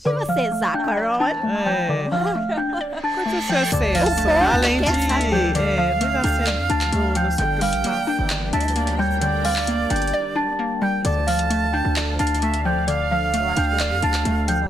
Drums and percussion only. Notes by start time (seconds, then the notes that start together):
3.72 closed hi-hat
3.95 closed hi-hat, open hi-hat
4.06 closed hi-hat
4.18 closed hi-hat
4.63 clap, closed hi-hat
4.86 closed hi-hat
4.94 closed hi-hat
5.02 closed hi-hat
5.09 closed hi-hat
5.21 closed hi-hat
5.55 closed hi-hat
6.01 closed hi-hat
6.24 closed hi-hat
6.47 clap, closed hi-hat
6.70 closed hi-hat
6.81 clap, closed hi-hat
6.93 closed hi-hat
7.15 closed hi-hat
7.38 closed hi-hat
7.61 closed hi-hat, open hi-hat
7.73 closed hi-hat
7.84 closed hi-hat
8.30 clap, closed hi-hat
8.53 closed hi-hat
8.61 closed hi-hat
8.68 closed hi-hat
8.76 closed hi-hat
8.87 closed hi-hat
9.22 closed hi-hat
9.45 open hi-hat
9.56 clap
9.67 closed hi-hat
9.90 closed hi-hat
9.96 closed hi-hat
10.02 closed hi-hat
10.07 closed hi-hat
11.05 closed hi-hat
11.28 closed hi-hat, open hi-hat
11.39 closed hi-hat
11.50 closed hi-hat
11.96 clap, closed hi-hat
12.19 closed hi-hat
12.27 closed hi-hat
12.35 closed hi-hat
12.42 closed hi-hat
12.54 closed hi-hat
12.88 closed hi-hat
13.34 closed hi-hat
13.56 closed hi-hat
13.79 clap, closed hi-hat
14.02 closed hi-hat
14.14 clap, closed hi-hat
14.25 closed hi-hat
14.48 closed hi-hat